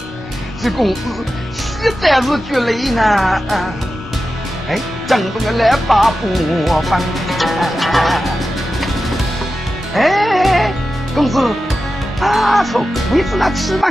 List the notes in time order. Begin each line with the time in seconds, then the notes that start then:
Already playing: B1 A#3 D#4 F#5 B5
0.00 B1 F#3 F#6, ride
0.05 F#2
0.12 B1 F#2
0.19 B1 F#2
0.26 B1 F#2
0.30 F#1 A#3, snare, ride
0.34 B1 F#2
0.42 B1 F#2
0.50 B1 F#2
0.58 B1 F#2
0.63 B0 B1 F#2 D#4 G#6, ride
0.72 B1 F#2
0.80 B1 F#2
0.88 B1 F#2
0.95 B1 F#2 A#3 F#6, snare, ride
1.03 B1 F#2
1.11 B1 F#2
1.20 B1 F#2
1.27 B1 F#2 F#3 E6, kick, ride
1.34 B1 F#2
1.41 B1 F#2
1.49 B1 F#2
1.58 B0 B1 F#2 G#5 D#6, kick, snare, ride
1.66 B1 F#2
1.74 B1 F#2
1.83 B1 F#2
1.89 B1 F#2, ride
1.97 B1 F#2
2.05 B1 F#2
2.13 B1 F#2
2.20 B1 F#2 D#4, snare, ride
2.28 B1 F#2
2.35 B1 F#2
2.42 B1 F#2
2.51 B1 F#2 F#3 F#6, ride
2.58 B1 F#2
2.67 B1 F#2
2.74 B1 F#2
2.82 F#1 B1 F#2 A#3, snare, ride
2.89 B1 F#2
2.96 B1 F#2
3.04 B1 F#2
3.12 B1 F#2
3.18 B0 B1 F#2 D#4 G#6, ride
3.28 B1 F#2
3.36 B1 F#2
3.42 B1 F#2
3.49 B1 F#2 A#3 F#6, snare, ride
3.58 B1 F#2
3.66 B1 F#2
3.74 B1 F#2
3.81 D#1 B1 F#2 F#3 E6, kick, ride
3.90 B1 F#2
3.97 B1 F#2
4.05 B1 F#2
4.12 E1 E2 B2 B3 E4 G#4 E6, kick, snare, ride
4.20 E2 B2 B3 E4
4.28 E2 B2 B3 E4
4.35 E2 B2 B3 E4
4.43 E2 B2 B3 E4, snare, ride
4.51 E2 B2 B3 E4
4.59 E2 B2 B3 E4
4.66 E2 B2 B3 E4
4.73 E2 B2 B3 E4, snare, ride
4.81 E2 B2 B3 E4
4.89 E2 B2 B3 E4
4.96 E2 B2 B3 E4
5.04 E2 B2 B3 E4
5.08 E2 G#3 B3 F#6, snare, ride
5.13 B2 E4
5.20 E2 B2 B3 E4
5.27 E2 B2 B3 E4
5.35 E2 B2 B3 E4
5.39 B1 E2 B3 E4, snare, ride
5.44 B2
5.50 E2 B2 B3 E4
5.57 E2 B2 B3 E4
5.65 E2 B2 B3 E4
5.71 E1 E2 B2 B3 E4 G#6, snare, ride
5.81 E2 B2 B3 E4
5.88 E2 B2 B3 E4
5.96 E2 B2 B3 E4
6.03 E2 B2 B3 E4 F#6, snare, ride
6.11 E2 B2 B3 E4
6.19 E2 B2 B3 E4
6.27 E2 B2 B3 E4
6.34 E2 B2 G#3 B3 E4 E6, kick, snare, ride
6.42 E2 B2 B3 E4
6.49 E2 B2 B3 E4
6.56 E2 B2 B3 E4
6.66 E1 E2 B2 B3 E4 E6, kick, snare
6.74 E2 B2 B3 E4
6.81 E2 B2 B3 E4, snare
6.89 E2 B2 B3 E4
6.97 E2 B2 B3 E4, snare
7.04 E2 B2 B3 E4
7.11 E2 B2 B3 E4, snare
7.20 E2 B2 B3 E4
7.26 E2 B2 B3 E4, snare
7.35 E2 B2 B3 E4
7.41 E2 B2 B3 E4
7.46 snare
7.50 E2 B2 B3 E4
7.58 E2 B2 B3 E4, snare
7.62 G#3 B3 F#6
7.66 E2 B2 E4
7.73 E2 B2 B3 E4, snare
7.81 E2 B2 B3 E4
7.89 B1 E2 B2 B3 E4
7.93 B3 E4, snare
7.97 E2 B2
8.04 E2 B2 B3 E4
8.09 B2 B3, snare
8.13 E2 E4
8.18 E2 B2 B3 E4
8.24 E1 E2 B2 B3 E4 G#6, snare
8.34 E2 B2 B3 E4
8.40 E2 B2 B3 E4, snare
8.49 E2 B2 B3 E4
8.56 E2 B2 B3 E4 F#6, snare
8.65 E2 B2 B3 E4
8.72 B0 E2 B2 B3 E4, snare
8.79 E2 B2 B3 E4, snare
8.87 C#1 E2 B2 G#3 A#3 B3 E4 E6, kick, snare
8.95 E2 B2 B3 E4, snare
9.03 D#1 E2 B2 B3 E4, snare
9.10 E2 B2 B3 E4, snare
9.19 E1 E2 B2 E3 B3 B4 G#5 B5 G#6, kick, crash
9.52 F#4
9.67 kick
9.83 G#3 E4 F#6, crash
10.14 B3 D#4
10.45 B1 C#4 E6, snare, crash
10.76 E1 G#3 E6
10.92 snare
11.08 E3 B3, crash
11.37 E2 B2 E3 G#3 D#4 D#6
11.69 F#1 F#2 C#3 F#3 C#4 F#4 C#5 A#5 C#6 G#6, kick, crash
12.02 G#3, kick
12.17 kick
12.33 A#3 F#6, crash
12.64 C#4
12.95 C#1 C#4 F#4 E6, snare, crash
13.26 F#1 A#3 E6
13.42 snare
13.57 F#3 D#4, crash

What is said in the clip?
这公子现在是绝累呢。哎，正宗的来把不放。哎，公子。啊！错，你只那吃嘛？